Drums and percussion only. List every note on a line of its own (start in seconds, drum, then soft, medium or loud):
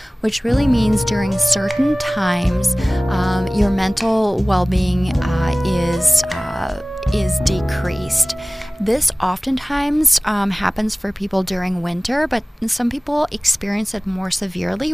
0.54 kick loud
0.54 closed hi-hat medium
0.93 closed hi-hat soft
1.32 closed hi-hat medium
1.69 finger snap medium
1.69 closed hi-hat medium
2.07 closed hi-hat soft
2.45 kick medium
2.45 closed hi-hat medium
2.84 kick medium
2.84 closed hi-hat medium
3.23 closed hi-hat soft
3.61 kick medium
3.61 closed hi-hat medium
3.99 finger snap medium
3.99 closed hi-hat soft
4.38 closed hi-hat soft
4.75 kick medium
4.75 closed hi-hat medium
5.15 kick loud
5.15 closed hi-hat medium
5.54 closed hi-hat soft
5.93 closed hi-hat medium
6.30 finger snap loud
6.30 closed hi-hat medium
6.69 closed hi-hat soft
7.06 kick medium
7.06 closed hi-hat medium
7.46 kick medium
7.46 closed hi-hat medium
7.85 closed hi-hat soft
8.23 closed hi-hat medium
8.60 finger snap medium
8.60 closed hi-hat soft
9.00 closed hi-hat soft
9.37 kick medium
9.37 closed hi-hat medium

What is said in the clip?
which really means during certain times um, your mental well being uh, is. Uh, is decreased. This oftentimes um, happens for people during winter, but some people experience it more severely,